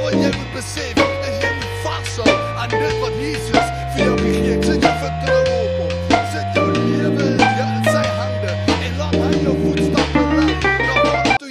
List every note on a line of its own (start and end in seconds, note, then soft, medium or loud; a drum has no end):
0.00 0.30 A1 medium
0.12 0.30 G3 medium
0.12 0.30 C#4 medium
0.12 0.31 D#4 medium
0.12 0.31 E4 medium
0.12 0.31 A#4 medium
0.12 ride soft
0.32 0.53 A#1 medium
0.32 kick soft
0.32 ride medium
0.54 0.75 G1 medium
0.75 0.95 E1 medium
0.75 ride soft
0.97 1.59 F#1 medium
0.97 1.41 C#5 medium
0.97 kick soft
0.97 snare medium
0.97 hi-hat pedal medium
0.97 ride medium
1.41 2.22 A#4 medium
1.41 ride medium
1.61 2.23 G1 medium
1.61 kick soft
1.61 ride medium
2.06 ride soft
2.25 2.87 A1 loud
2.25 2.70 D5 loud
2.25 kick soft
2.25 snare medium
2.25 hi-hat pedal medium
2.25 ride medium
2.70 3.51 A4 medium
2.70 ride soft
2.89 3.52 A#1 medium
2.89 kick soft
2.89 ride medium
3.34 ride soft
3.54 4.16 C2 loud
3.54 3.99 F5 loud
3.54 kick soft
3.54 snare medium
3.54 hi-hat pedal medium
3.54 ride medium
3.98 4.78 G3 medium
3.98 4.79 A#3 medium
3.98 4.79 D4 medium
3.98 4.79 F4 medium
3.98 4.79 A4 medium
3.98 4.80 D5 medium
3.98 ride medium
4.18 4.80 D2 medium
4.18 kick soft
4.18 ride medium
4.62 ride medium
4.82 5.45 D#2 medium
4.82 5.27 F5 loud
4.82 kick soft
4.82 snare medium
4.82 hi-hat pedal medium
4.82 ride medium
5.26 6.08 C5 medium
5.26 ride medium
5.46 6.09 F2 medium
5.46 kick soft
5.46 ride medium
5.90 ride soft
6.10 6.73 G2 medium
6.10 6.55 F5 medium
6.10 kick soft
6.10 snare medium
6.10 hi-hat pedal medium
6.10 ride medium
6.55 7.36 F3 medium
6.55 7.36 A#3 medium
6.55 7.36 D4 medium
6.55 7.37 D#4 medium
6.55 7.37 G4 medium
6.55 7.36 D5 medium
6.55 ride medium
6.75 7.38 A#2 medium
6.75 kick soft
6.75 ride medium
7.19 ride soft
7.39 8.02 A2 loud
7.39 7.84 G5 loud
7.39 kick soft
7.39 snare medium
7.39 hi-hat pedal medium
7.39 ride medium
7.84 8.66 D#5 loud
7.84 ride medium
8.04 8.67 G2 medium
8.04 kick soft
8.04 ride medium
8.48 ride soft
8.68 9.31 F2 medium
8.68 kick soft
8.68 snare medium
8.68 hi-hat pedal medium
8.68 ride medium
9.12 9.93 F3 medium
9.12 9.93 A#3 medium
9.12 9.93 D4 medium
9.12 9.93 D#4 medium
9.12 9.94 G4 medium
9.12 ride soft
9.32 9.95 D#2 medium
9.32 kick soft
9.32 ride medium
9.77 ride soft
9.97 10.60 D2 medium
9.97 kick soft
9.97 snare medium
9.97 hi-hat pedal medium
9.97 ride medium
10.15 10.39 D4 medium
10.31 10.48 D#4 medium
10.42 ride medium
10.48 10.60 F#4 medium
10.61 11.24 C2 medium
10.61 10.79 G4 loud
10.61 kick soft
10.61 ride medium
10.80 11.03 A#4 medium
10.80 snare soft
10.96 11.11 D5 loud
11.04 snare medium
11.04 ride soft
11.14 11.25 F5 medium
11.25 11.37 A#1 medium
11.25 kick soft
11.25 snare medium
11.25 hi-hat pedal medium
11.25 ride medium
11.30 11.37 G5 loud